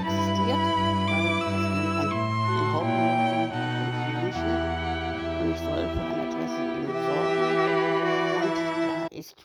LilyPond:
<<
  \new Staff \with { instrumentName = "Violin" } { \time 3/4 \key e \minor \tempo 4 = 80 b''4. d'''8 e'''4 | c'''4 g''4 fis''4 | fis''4 e''4. r8 | g''4 b''4 a''4 | }
  \new Staff \with { instrumentName = "Violin" } { \time 3/4 \key e \minor b'8 b'4 b'4 b'8 | r8 a'8 cis''8 cis''8 a'8 a'8 | g'8 g'4 g'4 g'8 | e''4 b'8 d''8 e''4 | }
  \new Staff \with { instrumentName = "Viola" } { \time 3/4 \key e \minor e'8 e'4 e'4 e'8 | r8 fis'8 e'8 e'8 dis'8 dis'8 | e'8 e'4 e'4 e'8 | e2. | }
  \new Staff \with { instrumentName = "Cello" } { \clef bass \time 3/4 \key e \minor g,4 g,4 g,4 | a,4 ais,4 b,4 | e,4 e,4 b4 | g'4. fis'8 e'4 | }
>>